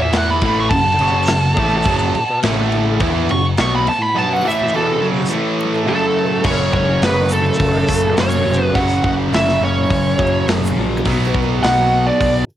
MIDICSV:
0, 0, Header, 1, 10, 480
1, 0, Start_track
1, 0, Key_signature, 3, "minor"
1, 0, Tempo, 574163
1, 1557, Time_signature, 4, 2, 24, 8
1, 10410, End_track
2, 0, Start_track
2, 0, Title_t, "Lead electric guitar"
2, 0, Program_c, 0, 29
2, 18, Note_on_c, 0, 76, 92
2, 138, Note_off_c, 0, 76, 0
2, 138, Note_on_c, 0, 78, 96
2, 245, Note_off_c, 0, 78, 0
2, 255, Note_on_c, 0, 83, 85
2, 480, Note_off_c, 0, 83, 0
2, 505, Note_on_c, 0, 85, 97
2, 583, Note_off_c, 0, 85, 0
2, 586, Note_on_c, 0, 81, 119
2, 1998, Note_off_c, 0, 81, 0
2, 2770, Note_on_c, 0, 85, 105
2, 2880, Note_off_c, 0, 85, 0
2, 3014, Note_on_c, 0, 85, 102
2, 3122, Note_off_c, 0, 85, 0
2, 3139, Note_on_c, 0, 83, 94
2, 3245, Note_off_c, 0, 83, 0
2, 3251, Note_on_c, 0, 81, 99
2, 3358, Note_off_c, 0, 81, 0
2, 3358, Note_on_c, 0, 83, 99
2, 3474, Note_off_c, 0, 83, 0
2, 3498, Note_on_c, 0, 81, 105
2, 3618, Note_off_c, 0, 81, 0
2, 3618, Note_on_c, 0, 78, 96
2, 3724, Note_off_c, 0, 78, 0
2, 3744, Note_on_c, 0, 76, 103
2, 3963, Note_off_c, 0, 76, 0
2, 3976, Note_on_c, 0, 69, 118
2, 4199, Note_off_c, 0, 69, 0
2, 4926, Note_on_c, 0, 69, 86
2, 5369, Note_off_c, 0, 69, 0
2, 5402, Note_on_c, 0, 73, 99
2, 5624, Note_off_c, 0, 73, 0
2, 5634, Note_on_c, 0, 73, 93
2, 5883, Note_off_c, 0, 73, 0
2, 5885, Note_on_c, 0, 71, 91
2, 6125, Note_off_c, 0, 71, 0
2, 6128, Note_on_c, 0, 69, 92
2, 6810, Note_off_c, 0, 69, 0
2, 6853, Note_on_c, 0, 73, 109
2, 7229, Note_off_c, 0, 73, 0
2, 7229, Note_on_c, 0, 71, 109
2, 7316, Note_on_c, 0, 78, 112
2, 7340, Note_off_c, 0, 71, 0
2, 7548, Note_off_c, 0, 78, 0
2, 7558, Note_on_c, 0, 78, 108
2, 7623, Note_off_c, 0, 78, 0
2, 7817, Note_on_c, 0, 76, 100
2, 8032, Note_off_c, 0, 76, 0
2, 8062, Note_on_c, 0, 73, 83
2, 8738, Note_off_c, 0, 73, 0
2, 9722, Note_on_c, 0, 78, 109
2, 10087, Note_on_c, 0, 74, 100
2, 10093, Note_off_c, 0, 78, 0
2, 10410, Note_off_c, 0, 74, 0
2, 10410, End_track
3, 0, Start_track
3, 0, Title_t, "Lead electric guitar"
3, 0, Program_c, 1, 29
3, 4911, Note_on_c, 1, 57, 70
3, 5361, Note_off_c, 1, 57, 0
3, 5398, Note_on_c, 1, 61, 81
3, 5621, Note_off_c, 1, 61, 0
3, 5632, Note_on_c, 1, 61, 70
3, 5858, Note_off_c, 1, 61, 0
3, 5878, Note_on_c, 1, 59, 89
3, 6101, Note_off_c, 1, 59, 0
3, 6107, Note_on_c, 1, 57, 75
3, 6800, Note_off_c, 1, 57, 0
3, 6832, Note_on_c, 1, 61, 78
3, 7183, Note_off_c, 1, 61, 0
3, 7183, Note_on_c, 1, 59, 78
3, 7282, Note_off_c, 1, 59, 0
3, 7317, Note_on_c, 1, 66, 93
3, 7541, Note_off_c, 1, 66, 0
3, 7558, Note_on_c, 1, 66, 81
3, 7623, Note_off_c, 1, 66, 0
3, 7801, Note_on_c, 1, 64, 96
3, 8023, Note_off_c, 1, 64, 0
3, 8058, Note_on_c, 1, 61, 80
3, 8736, Note_off_c, 1, 61, 0
3, 9723, Note_on_c, 1, 66, 103
3, 10058, Note_off_c, 1, 66, 0
3, 10102, Note_on_c, 1, 62, 86
3, 10410, Note_off_c, 1, 62, 0
3, 10410, End_track
4, 0, Start_track
4, 0, Title_t, "Distorted electric guitar"
4, 0, Program_c, 2, 30
4, 7069, Note_on_c, 2, 54, 81
4, 7083, Note_on_c, 2, 49, 81
4, 7097, Note_on_c, 2, 42, 67
4, 7296, Note_off_c, 2, 42, 0
4, 7307, Note_off_c, 2, 49, 0
4, 7336, Note_off_c, 2, 54, 0
4, 8997, Note_on_c, 2, 54, 88
4, 9014, Note_on_c, 2, 49, 78
4, 9027, Note_on_c, 2, 42, 68
4, 9233, Note_off_c, 2, 49, 0
4, 9239, Note_off_c, 2, 42, 0
4, 9254, Note_off_c, 2, 54, 0
4, 10410, End_track
5, 0, Start_track
5, 0, Title_t, "Overdriven electric guitar"
5, 0, Program_c, 3, 29
5, 0, Note_on_c, 3, 52, 90
5, 0, Note_on_c, 3, 59, 99
5, 0, Note_on_c, 3, 64, 96
5, 350, Note_off_c, 3, 52, 0
5, 353, Note_on_c, 3, 45, 93
5, 354, Note_off_c, 3, 59, 0
5, 356, Note_off_c, 3, 64, 0
5, 361, Note_on_c, 3, 52, 100
5, 366, Note_on_c, 3, 57, 106
5, 588, Note_off_c, 3, 45, 0
5, 592, Note_off_c, 3, 52, 0
5, 595, Note_off_c, 3, 57, 0
5, 604, Note_on_c, 3, 42, 63
5, 607, Note_on_c, 3, 49, 71
5, 793, Note_off_c, 3, 42, 0
5, 794, Note_off_c, 3, 49, 0
5, 840, Note_on_c, 3, 42, 98
5, 841, Note_on_c, 3, 49, 92
5, 847, Note_on_c, 3, 54, 89
5, 1072, Note_off_c, 3, 42, 0
5, 1072, Note_off_c, 3, 49, 0
5, 1075, Note_off_c, 3, 54, 0
5, 1086, Note_on_c, 3, 42, 74
5, 1090, Note_on_c, 3, 49, 70
5, 1274, Note_off_c, 3, 42, 0
5, 1276, Note_off_c, 3, 49, 0
5, 1323, Note_on_c, 3, 45, 99
5, 1326, Note_on_c, 3, 52, 99
5, 1327, Note_on_c, 3, 57, 106
5, 1553, Note_off_c, 3, 45, 0
5, 1553, Note_on_c, 3, 42, 104
5, 1555, Note_off_c, 3, 52, 0
5, 1555, Note_off_c, 3, 57, 0
5, 1557, Note_on_c, 3, 49, 100
5, 1562, Note_on_c, 3, 54, 124
5, 1788, Note_off_c, 3, 42, 0
5, 1790, Note_off_c, 3, 49, 0
5, 1793, Note_off_c, 3, 54, 0
5, 2049, Note_on_c, 3, 45, 106
5, 2055, Note_on_c, 3, 52, 106
5, 2055, Note_on_c, 3, 57, 104
5, 2511, Note_off_c, 3, 52, 0
5, 2516, Note_off_c, 3, 45, 0
5, 2519, Note_off_c, 3, 57, 0
5, 2521, Note_on_c, 3, 52, 92
5, 2523, Note_on_c, 3, 59, 99
5, 2525, Note_on_c, 3, 64, 105
5, 2752, Note_off_c, 3, 52, 0
5, 2753, Note_off_c, 3, 59, 0
5, 2754, Note_off_c, 3, 64, 0
5, 2762, Note_on_c, 3, 42, 68
5, 2767, Note_on_c, 3, 49, 71
5, 2951, Note_off_c, 3, 42, 0
5, 2954, Note_off_c, 3, 49, 0
5, 3002, Note_on_c, 3, 47, 103
5, 3004, Note_on_c, 3, 59, 112
5, 3005, Note_on_c, 3, 54, 100
5, 3232, Note_off_c, 3, 47, 0
5, 3233, Note_off_c, 3, 59, 0
5, 3234, Note_off_c, 3, 54, 0
5, 3469, Note_on_c, 3, 47, 99
5, 3480, Note_on_c, 3, 54, 101
5, 3481, Note_on_c, 3, 59, 112
5, 3706, Note_off_c, 3, 47, 0
5, 3711, Note_off_c, 3, 54, 0
5, 3712, Note_off_c, 3, 59, 0
5, 3712, Note_on_c, 3, 45, 87
5, 3716, Note_on_c, 3, 52, 103
5, 3718, Note_on_c, 3, 57, 96
5, 3947, Note_off_c, 3, 45, 0
5, 3949, Note_off_c, 3, 52, 0
5, 3950, Note_off_c, 3, 57, 0
5, 3955, Note_on_c, 3, 40, 102
5, 3957, Note_on_c, 3, 47, 104
5, 3958, Note_on_c, 3, 52, 118
5, 4185, Note_off_c, 3, 40, 0
5, 4188, Note_on_c, 3, 42, 96
5, 4189, Note_off_c, 3, 47, 0
5, 4190, Note_off_c, 3, 52, 0
5, 4192, Note_on_c, 3, 49, 102
5, 4198, Note_on_c, 3, 54, 114
5, 4417, Note_off_c, 3, 49, 0
5, 4420, Note_on_c, 3, 45, 95
5, 4424, Note_off_c, 3, 54, 0
5, 4425, Note_off_c, 3, 42, 0
5, 4427, Note_on_c, 3, 52, 107
5, 4428, Note_on_c, 3, 57, 106
5, 4901, Note_off_c, 3, 45, 0
5, 4905, Note_off_c, 3, 52, 0
5, 4905, Note_off_c, 3, 57, 0
5, 4906, Note_on_c, 3, 42, 93
5, 4909, Note_on_c, 3, 49, 107
5, 4916, Note_on_c, 3, 54, 102
5, 5370, Note_off_c, 3, 42, 0
5, 5380, Note_on_c, 3, 42, 105
5, 5381, Note_off_c, 3, 49, 0
5, 5389, Note_off_c, 3, 54, 0
5, 5392, Note_on_c, 3, 49, 109
5, 5406, Note_on_c, 3, 54, 110
5, 6575, Note_off_c, 3, 42, 0
5, 6581, Note_off_c, 3, 49, 0
5, 6589, Note_off_c, 3, 54, 0
5, 6593, Note_on_c, 3, 54, 78
5, 6607, Note_on_c, 3, 49, 82
5, 6619, Note_on_c, 3, 42, 72
5, 6828, Note_off_c, 3, 49, 0
5, 6834, Note_off_c, 3, 42, 0
5, 6850, Note_on_c, 3, 42, 75
5, 6858, Note_on_c, 3, 49, 88
5, 6859, Note_off_c, 3, 54, 0
5, 6863, Note_on_c, 3, 54, 90
5, 7310, Note_off_c, 3, 42, 0
5, 7314, Note_off_c, 3, 49, 0
5, 7319, Note_on_c, 3, 42, 89
5, 7328, Note_on_c, 3, 49, 109
5, 7336, Note_off_c, 3, 54, 0
5, 7340, Note_on_c, 3, 54, 102
5, 8506, Note_off_c, 3, 42, 0
5, 8509, Note_off_c, 3, 54, 0
5, 8510, Note_off_c, 3, 49, 0
5, 8512, Note_on_c, 3, 54, 81
5, 8525, Note_on_c, 3, 49, 81
5, 8533, Note_on_c, 3, 42, 74
5, 8748, Note_off_c, 3, 49, 0
5, 8750, Note_off_c, 3, 42, 0
5, 8760, Note_on_c, 3, 42, 75
5, 8776, Note_on_c, 3, 49, 75
5, 8779, Note_off_c, 3, 54, 0
5, 8783, Note_on_c, 3, 54, 85
5, 9226, Note_off_c, 3, 42, 0
5, 9234, Note_off_c, 3, 49, 0
5, 9238, Note_on_c, 3, 47, 100
5, 9247, Note_off_c, 3, 54, 0
5, 9251, Note_on_c, 3, 54, 98
5, 9261, Note_on_c, 3, 59, 115
5, 10410, Note_off_c, 3, 47, 0
5, 10410, Note_off_c, 3, 54, 0
5, 10410, Note_off_c, 3, 59, 0
5, 10410, End_track
6, 0, Start_track
6, 0, Title_t, "Picked electric bass"
6, 0, Program_c, 4, 34
6, 0, Note_on_c, 4, 40, 99
6, 322, Note_off_c, 4, 40, 0
6, 349, Note_on_c, 4, 33, 93
6, 577, Note_off_c, 4, 33, 0
6, 590, Note_on_c, 4, 30, 82
6, 817, Note_off_c, 4, 30, 0
6, 837, Note_on_c, 4, 30, 96
6, 1061, Note_off_c, 4, 30, 0
6, 1078, Note_on_c, 4, 30, 76
6, 1301, Note_off_c, 4, 30, 0
6, 1308, Note_on_c, 4, 33, 103
6, 1536, Note_off_c, 4, 33, 0
6, 1550, Note_on_c, 4, 30, 103
6, 1777, Note_off_c, 4, 30, 0
6, 2040, Note_on_c, 4, 33, 99
6, 2485, Note_off_c, 4, 33, 0
6, 2507, Note_on_c, 4, 40, 102
6, 2735, Note_off_c, 4, 40, 0
6, 2755, Note_on_c, 4, 30, 83
6, 2979, Note_off_c, 4, 30, 0
6, 2997, Note_on_c, 4, 35, 104
6, 3220, Note_off_c, 4, 35, 0
6, 5388, Note_on_c, 4, 30, 105
6, 5578, Note_off_c, 4, 30, 0
6, 5629, Note_on_c, 4, 30, 84
6, 5819, Note_off_c, 4, 30, 0
6, 5871, Note_on_c, 4, 30, 101
6, 6246, Note_off_c, 4, 30, 0
6, 6352, Note_on_c, 4, 30, 99
6, 6540, Note_off_c, 4, 30, 0
6, 6596, Note_on_c, 4, 30, 85
6, 6783, Note_off_c, 4, 30, 0
6, 6839, Note_on_c, 4, 30, 99
6, 7025, Note_off_c, 4, 30, 0
6, 7085, Note_on_c, 4, 30, 97
6, 7268, Note_off_c, 4, 30, 0
6, 7314, Note_on_c, 4, 30, 106
6, 7502, Note_off_c, 4, 30, 0
6, 7556, Note_on_c, 4, 30, 87
6, 7744, Note_off_c, 4, 30, 0
6, 7797, Note_on_c, 4, 30, 103
6, 7984, Note_off_c, 4, 30, 0
6, 8036, Note_on_c, 4, 30, 93
6, 8223, Note_off_c, 4, 30, 0
6, 8280, Note_on_c, 4, 30, 104
6, 8466, Note_off_c, 4, 30, 0
6, 8520, Note_on_c, 4, 30, 90
6, 8706, Note_off_c, 4, 30, 0
6, 8758, Note_on_c, 4, 30, 83
6, 8945, Note_off_c, 4, 30, 0
6, 8998, Note_on_c, 4, 34, 95
6, 9185, Note_off_c, 4, 34, 0
6, 9244, Note_on_c, 4, 35, 100
6, 9429, Note_off_c, 4, 35, 0
6, 9483, Note_on_c, 4, 35, 92
6, 9669, Note_off_c, 4, 35, 0
6, 9721, Note_on_c, 4, 35, 104
6, 10093, Note_off_c, 4, 35, 0
6, 10205, Note_on_c, 4, 35, 99
6, 10390, Note_off_c, 4, 35, 0
6, 10410, End_track
7, 0, Start_track
7, 0, Title_t, "Muted distorted electric guitar strokes"
7, 1802, Note_on_c, 9, 29, 63
7, 1886, Note_off_c, 9, 29, 0
7, 3241, Note_on_c, 9, 29, 60
7, 3324, Note_off_c, 9, 29, 0
7, 10410, End_track
8, 0, Start_track
8, 0, Title_t, "Muted overdriven electric guitar strokes"
8, 1810, Note_on_c, 9, 29, 59
8, 1894, Note_off_c, 9, 29, 0
8, 3240, Note_on_c, 9, 29, 64
8, 3324, Note_off_c, 9, 29, 0
8, 10410, End_track
9, 0, Start_track
9, 0, Title_t, "Muted picked electric bass strokes"
9, 1797, Note_on_c, 9, 29, 42
9, 1881, Note_off_c, 9, 29, 0
9, 3242, Note_on_c, 9, 29, 40
9, 3325, Note_off_c, 9, 29, 0
9, 10410, End_track
10, 0, Start_track
10, 0, Title_t, "Drums"
10, 106, Note_on_c, 9, 49, 78
10, 114, Note_on_c, 9, 38, 107
10, 189, Note_off_c, 9, 49, 0
10, 197, Note_off_c, 9, 38, 0
10, 346, Note_on_c, 9, 49, 68
10, 351, Note_on_c, 9, 36, 104
10, 429, Note_off_c, 9, 49, 0
10, 435, Note_off_c, 9, 36, 0
10, 589, Note_on_c, 9, 49, 93
10, 591, Note_on_c, 9, 36, 100
10, 672, Note_off_c, 9, 49, 0
10, 675, Note_off_c, 9, 36, 0
10, 825, Note_on_c, 9, 49, 70
10, 909, Note_off_c, 9, 49, 0
10, 1064, Note_on_c, 9, 49, 90
10, 1073, Note_on_c, 9, 38, 120
10, 1148, Note_off_c, 9, 49, 0
10, 1156, Note_off_c, 9, 38, 0
10, 1308, Note_on_c, 9, 49, 66
10, 1312, Note_on_c, 9, 36, 97
10, 1392, Note_off_c, 9, 49, 0
10, 1395, Note_off_c, 9, 36, 0
10, 1545, Note_on_c, 9, 49, 84
10, 1551, Note_on_c, 9, 36, 112
10, 1629, Note_off_c, 9, 49, 0
10, 1634, Note_off_c, 9, 36, 0
10, 1795, Note_on_c, 9, 49, 62
10, 1878, Note_off_c, 9, 49, 0
10, 2028, Note_on_c, 9, 49, 86
10, 2036, Note_on_c, 9, 38, 123
10, 2111, Note_off_c, 9, 49, 0
10, 2120, Note_off_c, 9, 38, 0
10, 2271, Note_on_c, 9, 49, 57
10, 2355, Note_off_c, 9, 49, 0
10, 2507, Note_on_c, 9, 49, 81
10, 2511, Note_on_c, 9, 36, 112
10, 2590, Note_off_c, 9, 49, 0
10, 2595, Note_off_c, 9, 36, 0
10, 2750, Note_on_c, 9, 49, 65
10, 2834, Note_off_c, 9, 49, 0
10, 2985, Note_on_c, 9, 49, 76
10, 2994, Note_on_c, 9, 38, 117
10, 3069, Note_off_c, 9, 49, 0
10, 3077, Note_off_c, 9, 38, 0
10, 3232, Note_on_c, 9, 49, 59
10, 3315, Note_off_c, 9, 49, 0
10, 5383, Note_on_c, 9, 57, 111
10, 5390, Note_on_c, 9, 36, 105
10, 5466, Note_off_c, 9, 57, 0
10, 5473, Note_off_c, 9, 36, 0
10, 5630, Note_on_c, 9, 36, 87
10, 5714, Note_off_c, 9, 36, 0
10, 5870, Note_on_c, 9, 46, 59
10, 5878, Note_on_c, 9, 38, 113
10, 5953, Note_off_c, 9, 46, 0
10, 5962, Note_off_c, 9, 38, 0
10, 6351, Note_on_c, 9, 46, 59
10, 6353, Note_on_c, 9, 36, 97
10, 6435, Note_off_c, 9, 46, 0
10, 6437, Note_off_c, 9, 36, 0
10, 6593, Note_on_c, 9, 36, 87
10, 6676, Note_off_c, 9, 36, 0
10, 6829, Note_on_c, 9, 46, 63
10, 6838, Note_on_c, 9, 38, 111
10, 6913, Note_off_c, 9, 46, 0
10, 6921, Note_off_c, 9, 38, 0
10, 7316, Note_on_c, 9, 36, 105
10, 7317, Note_on_c, 9, 46, 56
10, 7400, Note_off_c, 9, 36, 0
10, 7400, Note_off_c, 9, 46, 0
10, 7558, Note_on_c, 9, 36, 83
10, 7642, Note_off_c, 9, 36, 0
10, 7805, Note_on_c, 9, 46, 64
10, 7813, Note_on_c, 9, 38, 108
10, 7888, Note_off_c, 9, 46, 0
10, 7897, Note_off_c, 9, 38, 0
10, 7931, Note_on_c, 9, 38, 33
10, 8015, Note_off_c, 9, 38, 0
10, 8281, Note_on_c, 9, 36, 92
10, 8285, Note_on_c, 9, 46, 68
10, 8365, Note_off_c, 9, 36, 0
10, 8368, Note_off_c, 9, 46, 0
10, 8520, Note_on_c, 9, 36, 90
10, 8603, Note_off_c, 9, 36, 0
10, 8760, Note_on_c, 9, 46, 67
10, 8769, Note_on_c, 9, 38, 123
10, 8844, Note_off_c, 9, 46, 0
10, 8852, Note_off_c, 9, 38, 0
10, 9239, Note_on_c, 9, 46, 64
10, 9241, Note_on_c, 9, 36, 107
10, 9322, Note_off_c, 9, 46, 0
10, 9325, Note_off_c, 9, 36, 0
10, 9482, Note_on_c, 9, 36, 81
10, 9566, Note_off_c, 9, 36, 0
10, 9726, Note_on_c, 9, 46, 63
10, 9734, Note_on_c, 9, 38, 107
10, 9809, Note_off_c, 9, 46, 0
10, 9817, Note_off_c, 9, 38, 0
10, 10202, Note_on_c, 9, 46, 66
10, 10203, Note_on_c, 9, 36, 85
10, 10285, Note_off_c, 9, 46, 0
10, 10286, Note_off_c, 9, 36, 0
10, 10410, End_track
0, 0, End_of_file